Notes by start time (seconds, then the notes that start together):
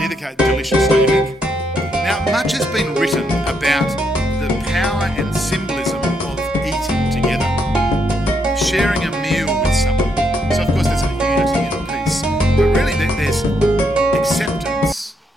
0.39 C2 E4 G4 C5 E5, low bongo, high conga, claves, maracas
0.71 C2 E4 G4 C5 E5, low bongo, high conga, claves, maracas
0.89 C2 E4 G4 C5 E5, low bongo, high conga, claves, maracas
1.07 C2 E4 G4 C5 E5, low bongo, high conga, claves, maracas
1.42 F2 C4, high bongo, high conga, maracas
1.59 high bongo, high conga, maracas
1.76 F4, high bongo, high conga, claves, maracas
1.93 F2 C4 F5, maracas
2.10 high bongo, high conga, maracas
2.19 F2
2.27 F4 D#5, high bongo, high conga, claves, maracas
2.45 F2, high bongo, low bongo, high conga, maracas
2.60 F4 C5, high bongo, high conga, maracas
2.77 A#1 A#4, high bongo, claves, maracas
2.94 C#4 G#4, high bongo, high conga, maracas
3.12 high bongo, high conga, maracas
3.29 A#1 F4, high conga, low conga, claves, maracas
3.47 high bongo, high conga, low conga, maracas
3.55 A#1
3.64 C#4, high bongo, high conga, maracas
3.81 C2, high bongo, low bongo, high conga, claves, maracas
3.98 D#4, high bongo, maracas
4.15 F1 C4, high bongo, high conga, maracas
4.32 high bongo, high conga, maracas
4.49 F4, high bongo, high conga, claves, maracas
4.67 F1 C4, maracas
4.84 high bongo, high conga, maracas
4.92 F1
5.01 F4, high bongo, high conga, claves, maracas
5.18 G#1, high bongo, low bongo, high conga, maracas
5.35 F4, high bongo, high conga, maracas
5.52 A#1, high bongo, high conga, claves, maracas
5.69 C#4, high bongo, high conga, maracas
5.86 high bongo, high conga, maracas
6.03 A#1 F4, high conga, low conga, claves, maracas
6.20 high bongo, high conga, low conga, maracas
6.29 A#1
6.37 C#4, high bongo, high conga, maracas
6.54 A#1, high bongo, low bongo, high conga, claves, maracas
6.72 D#4, high bongo, maracas
6.88 F1 C4, high bongo, high conga, maracas
7.06 high bongo, high conga, maracas
7.23 F4, high bongo, high conga, claves, maracas
7.40 F1 C4 A#5, maracas
7.58 high bongo, high conga, maracas
7.66 F1
7.75 F4 G#5, high bongo, high conga, claves, maracas
7.92 G#1, high bongo, low bongo, high conga, maracas
8.09 F4 F5, high bongo, high conga, maracas
8.26 A#1 D#5, high bongo, high conga, claves, maracas
8.44 C#4 C#5, high bongo, high conga, maracas
8.61 high bongo, high conga, maracas
8.79 A#1 F4, high conga, low conga, claves, maracas
8.96 high bongo, high conga, low conga, maracas
9.04 A#1
9.13 C#4, high bongo, high conga, maracas
9.30 G1, high bongo, low bongo, high conga, claves, maracas
9.47 D#4, high bongo, maracas
9.64 F1 C4, high bongo, high conga, maracas
9.82 high bongo, high conga, maracas
9.98 F4, high bongo, high conga, claves, maracas
10.16 F1 C4 F5, maracas
10.34 high bongo, high conga, maracas
10.42 F1
10.50 F4 D#5, high bongo, high conga, claves, maracas
10.68 F1, high bongo, low bongo, high conga, maracas
10.85 F4 F5, high bongo, high conga, maracas
11.02 A#1, high bongo, high conga, claves, maracas
11.19 C#4, high bongo, high conga, maracas
11.37 high bongo, high conga, maracas
11.54 A#1 F4, high conga, low conga, claves, maracas
11.71 high bongo, high conga, low conga, maracas
11.80 A#1
11.89 C#4, high bongo, high conga, maracas
12.06 G1, high bongo, low bongo, high conga, claves, maracas
12.22 F1 D#4, high bongo, maracas
12.40 F1 C4, high bongo, high conga, maracas
12.57 G#4, high bongo, high conga, maracas
12.75 F4 C5, high bongo, high conga, claves, maracas
12.92 F1 C4, maracas
13.09 high bongo, high conga, maracas
13.18 F1
13.27 F4 A#4, high bongo, high conga, claves, maracas
13.44 G#1, high bongo, low bongo, high conga, maracas
13.61 F4 G#4, high bongo, high conga, maracas
13.78 A#1 C#5, high bongo, claves, maracas
13.96 C#4, high bongo, high conga, maracas
14.13 high bongo, high conga, maracas
14.30 A#1 F4, high conga, low conga, claves, maracas
14.48 high bongo, high conga, low conga, maracas
14.57 A#1
14.65 C#4, high bongo, high conga, maracas
14.82 A#1, high bongo, low bongo, high conga, claves, maracas